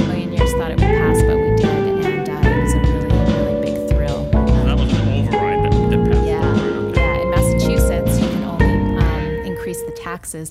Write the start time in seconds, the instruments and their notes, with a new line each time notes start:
Already playing: tine electric piano G3 A3 B3 C4 E4 A4 B4
0.37 clean electric guitar B4, kick, closed hi-hat
0.78 fretless electric bass A1, kick, closed hi-hat
0.82 clean electric guitar A4
1.03 tine electric piano G3 B3 C4 E4 B4
1.18 kick, closed hi-hat
1.47 fretless electric bass A1
1.60 clean electric guitar G4, snare, closed hi-hat
2.02 clean electric guitar F#4, closed hi-hat
2.42 fretless electric bass B1, tine electric piano A3 C#4 D4 F#4 B4, clean electric guitar B4, kick, closed hi-hat
2.84 kick, closed hi-hat
3.09 fretless electric bass A1, tine electric piano A3 D4 F#4 C#5, kick, snare
3.20 tine electric piano D5
3.26 snare, closed hi-hat
3.66 closed hi-hat
3.91 kick
4.08 closed hi-hat
4.33 tine electric piano A3 C#4 D4 F#4 B4, muted fretless electric bass stroke, kick
4.47 fretless electric bass B1, kick, closed hi-hat
4.52 snare
4.76 snare
4.89 fretless electric bass G#1, snare, closed hi-hat
5.31 clean electric guitar G#4, closed hi-hat
5.58 fretless electric bass G#1
5.72 fretless electric bass A#1, tine electric piano G#3 C4 C#4 F4, kick, closed hi-hat
5.76 tine electric piano A#4
6.13 kick, closed hi-hat
6.39 fretless electric bass G#1, tine electric piano G#3 C4 C#4 F4 A#4, snare
6.54 snare, closed hi-hat
6.95 clean electric guitar C5, kick, closed hi-hat
7.36 fretless electric bass A#1, kick, closed hi-hat
7.62 tine electric piano G#3 C4 C#4 F4 A#4
7.76 kick, closed hi-hat
8.05 fretless electric bass A#1, snare
8.18 snare, closed hi-hat
8.60 fretless electric bass G1, tine electric piano G3 A#3 D4 F4 A5, clean electric guitar A#4, kick, closed hi-hat
9.01 kick, crash